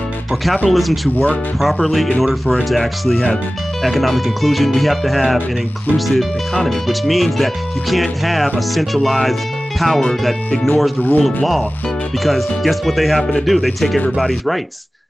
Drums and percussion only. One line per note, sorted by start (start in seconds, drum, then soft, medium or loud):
0.13 high timbale medium
0.13 short guiro medium
0.29 high conga soft
0.29 high timbale medium
0.29 long guiro medium
0.63 high conga medium
0.63 low conga medium
0.63 high timbale medium
0.63 low timbale medium
0.63 short guiro medium
0.79 low conga medium
0.79 high timbale medium
0.79 short guiro medium
0.95 high conga soft
0.95 high timbale medium
0.95 long guiro medium
1.28 high conga medium
1.28 high timbale medium
1.28 short guiro medium
1.44 high timbale medium
1.44 short guiro medium
1.61 high conga soft
1.61 high timbale medium
1.61 long guiro medium
1.93 high conga medium
1.93 high timbale medium
1.93 low timbale medium
1.93 short guiro medium
2.10 high timbale medium
2.10 short guiro medium
2.27 high conga soft
2.27 high timbale medium
2.27 long guiro medium
2.59 high conga medium
2.59 high timbale medium
2.59 short guiro medium
2.77 high timbale medium
2.77 short guiro medium
2.93 high conga soft
2.93 high timbale medium
2.93 long guiro medium
3.25 high conga medium
3.25 low conga medium
3.25 high timbale medium
3.25 low timbale medium
3.25 short guiro medium
3.42 low conga medium
3.42 high timbale medium
3.42 short guiro medium
3.58 high conga soft
3.58 high timbale medium
3.58 long guiro medium
3.91 high conga medium
3.91 high timbale medium
3.91 short guiro medium
4.08 high timbale medium
4.08 short guiro medium
4.24 high conga soft
4.24 high timbale medium
4.24 long guiro medium
4.57 high conga medium
4.57 high timbale medium
4.57 low timbale medium
4.57 short guiro medium
4.73 high timbale medium
4.73 short guiro medium
4.90 high conga soft
4.90 high timbale medium
4.90 long guiro medium
5.23 high conga medium
5.23 high timbale medium
5.23 short guiro medium
5.40 high timbale medium
5.40 short guiro medium
5.56 high conga soft
5.56 high timbale medium
5.56 long guiro medium
5.89 high conga medium
5.89 low conga medium
5.89 high timbale medium
5.89 low timbale medium
5.89 short guiro medium
6.06 low conga medium
6.06 high timbale medium
6.06 short guiro medium
6.23 high conga soft
6.23 high timbale medium
6.23 long guiro medium
6.56 high conga medium
6.56 high timbale medium
6.56 short guiro medium
6.72 high timbale medium
6.72 short guiro medium
6.89 high conga soft
6.89 high timbale medium
6.89 long guiro medium
7.21 high conga medium
7.21 high timbale medium
7.21 low timbale medium
7.21 short guiro medium
7.38 high timbale medium
7.38 short guiro medium
7.55 high conga soft
7.55 high timbale medium
7.55 long guiro medium
7.87 high conga medium
7.87 high timbale medium
7.87 short guiro medium
8.04 high timbale medium
8.04 short guiro medium
8.20 high conga soft
8.20 high timbale medium
8.20 long guiro medium
8.53 high conga medium
8.53 low conga medium
8.53 high timbale medium
8.53 short guiro medium
8.70 high timbale medium
8.70 short guiro medium
8.86 cowbell medium
8.86 high conga soft
8.86 long guiro medium
9.20 high conga medium
9.20 short guiro medium
9.36 short guiro medium
9.53 cowbell medium
9.53 high conga soft
9.53 long guiro medium
9.86 high conga medium
9.86 short guiro medium
10.03 short guiro medium
10.18 cowbell loud
10.18 high conga soft
10.18 long guiro medium
10.51 high conga medium
10.51 short guiro medium
10.68 short guiro medium
10.84 cowbell medium
10.84 high conga soft
10.84 long guiro medium
11.17 high conga medium
11.17 low conga medium
11.17 low timbale medium
11.17 short guiro medium
11.34 low conga medium
11.34 short guiro medium
11.50 cowbell loud
11.50 high conga soft
11.50 long guiro medium
11.83 high conga medium
11.83 short guiro medium
12.00 short guiro medium
12.16 cowbell medium
12.16 high conga soft
12.16 long guiro medium
12.49 high conga medium
12.49 low timbale medium
12.49 short guiro medium
12.66 short guiro medium
12.82 cowbell medium
12.82 high conga soft
12.82 long guiro medium
13.15 high conga medium
13.15 short guiro medium
13.31 short guiro medium
13.48 cowbell medium
13.48 high conga soft
13.48 long guiro medium
13.81 high conga medium
13.81 low conga medium
13.81 low timbale medium
13.81 short guiro medium
13.97 low conga medium
13.97 short guiro medium
14.13 cowbell medium
14.13 high conga soft
14.13 long guiro medium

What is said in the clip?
For capitalism to work properly, in order for it to actually have economic inclusion, we have to have an inclusive economy, which means that you can't have a centralized power that ignores the rule of law. Because guess what they happen to do? They take everybody's rights